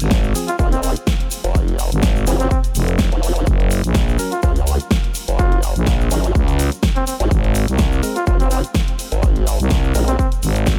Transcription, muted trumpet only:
0.48 F4
0.59 F4
0.72 C4
0.83 C4
2.40 C4
2.51 C4
4.32 F4
4.43 F4
5.39 F4
6.96 C4
7.07 C4
8.16 F4
8.27 F4
8.40 C4
8.51 C4
10.08 C4
10.19 C4

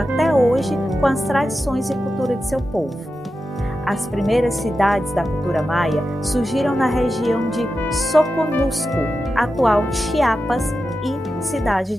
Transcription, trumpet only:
0.08 G4
0.89 D4
1.69 D4
3.05 F#4
3.32 G4
4.12 A4
4.37 B4
4.64 A4
4.90 B4
5.43 C5
5.68 D5
6.20 G4
6.46 A4
7.23 B4
7.49 C5
7.75 B4
8.01 C5
8.52 D5
8.78 E5
9.53 A4
10.31 B4
10.56 C5
10.83 B4
11.08 A4

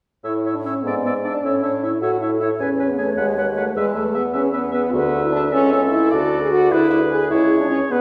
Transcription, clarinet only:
0.24 C#5
0.45 C#5
0.65 C#5
0.86 D5
1.06 D5
1.24 D5
1.44 C#5
1.64 C#5
1.84 C#5
2.02 C#5
2.23 C#5
2.42 C#5
2.61 B4
2.79 B4
2.98 B4
3.17 B4
3.37 B4
3.56 B4
3.76 B4
3.95 B4
4.14 B4
4.33 B4
4.53 B4
4.74 B4
4.93 B4
5.53 A4
6.12 F#4
6.71 G#4
7.91 G#4

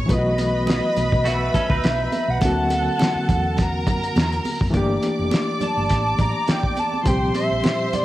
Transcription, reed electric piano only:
0.06 E3 F#3 A3
0.10 B3 F4
0.19 F#4
2.39 D3 F#3 A#3
2.44 C4 F#4
4.70 E3 A3 A#3
4.75 D4 G4
7.03 A#2 F3 G3
7.08 C4 G4

